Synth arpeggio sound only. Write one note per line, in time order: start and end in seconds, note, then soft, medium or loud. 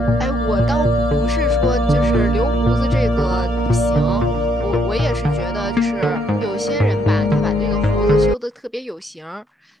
0.08 0.16 A#2 loud
0.59 0.74 A#2 loud
0.85 1.06 A#2 medium
1.11 1.20 D3 medium
1.63 1.71 A#2 loud
1.89 2.03 D3 medium
2.15 2.23 A#2 loud
2.66 2.80 A#2 medium
2.92 3.13 A#2 medium
3.18 3.27 D3 medium
3.70 3.78 A#2 loud
3.96 4.10 D3 medium
4.21 4.30 A#2 loud
4.73 4.87 A#2 medium
4.99 5.20 A#2 medium
5.25 5.33 D3 medium
5.77 5.91 A#3 loud
6.03 6.17 D3 loud
6.28 6.37 G#2 loud
6.80 6.94 G#2 loud
7.06 7.27 G#2 medium
7.32 7.40 D3 medium
7.83 7.92 G#2 loud
8.09 8.24 D3 medium